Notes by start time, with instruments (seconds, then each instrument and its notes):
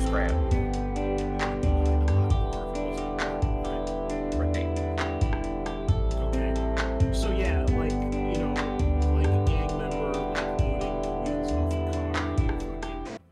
Already playing: 808-style bass A1, french horn section E3 A3 C4 G4, clean electric guitar C4, downlifter
0.06 clean electric guitar A4, closed hi-hat
0.29 808-style bass E2, closed hi-hat
0.40 808-style bass A1
0.51 808-style bass G1, french horn section D3 G3 B3, clean electric guitar B3, closed hi-hat
0.74 closed hi-hat
0.96 clean electric guitar D4, closed hi-hat
1.18 clean electric guitar B3, closed hi-hat
1.41 clean electric guitar G4, clap, closed hi-hat
1.63 808-style bass D2, clean electric guitar D4, kick, closed hi-hat
1.86 closed hi-hat
2.08 808-style bass G2, clean electric guitar G4, cross-stick, closed hi-hat
2.30 808-style bass E1, french horn section G3 E4, clean electric guitar G4, kick, closed hi-hat
2.53 closed hi-hat
2.75 clean electric guitar D4, closed hi-hat
2.97 clean electric guitar G4, closed hi-hat
3.20 clap, closed hi-hat
3.42 808-style bass E1, clean electric guitar D4, kick, closed hi-hat
3.64 clean electric guitar G4, closed hi-hat
3.87 closed hi-hat
4.09 clean electric guitar D4, closed hi-hat
4.32 808-style bass E2, closed hi-hat
4.54 clean electric guitar E4, closed hi-hat
4.76 clean electric guitar D4, closed hi-hat
4.99 clean electric guitar G4, clap, closed hi-hat
5.21 808-style bass E1, clean electric guitar E4, kick, closed hi-hat
5.33 cross-stick
5.44 closed hi-hat
5.66 clean electric guitar G4, cross-stick, closed hi-hat
5.88 808-style bass A1, french horn section C3 A3 E4, clean electric guitar A4, kick, closed hi-hat
6.11 closed hi-hat
6.33 clean electric guitar C4, closed hi-hat
6.56 clean electric guitar A4, closed hi-hat
6.78 clap, closed hi-hat
7.00 808-style bass A1, clean electric guitar C4, kick, closed hi-hat
7.23 clean electric guitar A4, closed hi-hat
7.45 808-style bass E2, closed hi-hat
7.56 808-style bass A1
7.68 808-style bass G1, french horn section D3 B3 G4, clean electric guitar B3, closed hi-hat
7.90 closed hi-hat
8.12 clean electric guitar D4, closed hi-hat
8.35 clean electric guitar B3, closed hi-hat
8.57 clean electric guitar G4, clap, closed hi-hat
8.79 808-style bass D2, clean electric guitar D4, kick, closed hi-hat
9.02 closed hi-hat
9.24 808-style bass G2, clean electric guitar G4, cross-stick, closed hi-hat
9.47 808-style bass E1, french horn section E4, clean electric guitar G4, kick, closed hi-hat
9.69 closed hi-hat
9.91 clean electric guitar D4, closed hi-hat
10.14 clean electric guitar G4, closed hi-hat
10.36 clap, closed hi-hat
10.59 808-style bass E1, clean electric guitar D4, kick, closed hi-hat
10.81 clean electric guitar G4, closed hi-hat
11.03 closed hi-hat
11.26 clean electric guitar D4, closed hi-hat
11.48 808-style bass E2, closed hi-hat
11.71 clean electric guitar E4, closed hi-hat
11.93 clean electric guitar D4, closed hi-hat
12.15 clean electric guitar G4, clap, closed hi-hat
12.38 808-style bass E1, clean electric guitar E4, kick, closed hi-hat
12.49 cross-stick
12.60 closed hi-hat
12.82 clean electric guitar G4, cross-stick, closed hi-hat
13.05 french horn section C3 G3 A3 E4, downlifter